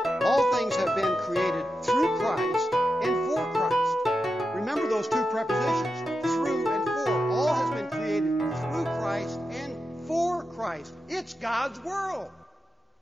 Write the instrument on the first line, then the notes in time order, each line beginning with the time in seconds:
lute
0.05 E2 B3 E5
0.21 C#5
0.38 B4
0.53 D#5
0.71 G#2 C#5
0.87 E5
1.03 D#5
1.36 E2 B3 C#5
1.88 B4
2.03 E3 A4
2.20 G#4
2.37 F#4
2.54 A4
2.72 E2 B3 B4
3.04 F#4
3.36 E3 G#4
3.55 A4
3.71 B4
4.05 A2 C#4 A4
4.24 F#4
4.40 G#4
4.76 A3 F#4
5.12 A4
5.49 B2 B3 G#4
5.67 E4
5.85 F#4
6.06 D#4
6.24 E3 E4
6.45 F#4
6.66 A4
6.86 G#4
7.06 B2 A3 F#4
7.47 E4
7.71 C#4
7.92 D#3 D#4
8.40 E2
8.51 B2
8.63 G#3
8.74 B3
8.85 E4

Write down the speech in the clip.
All things have been created through Christ and for Christ. Remember those two prepositions, through and for. All has been created through Christ and for Christ. It's God's world.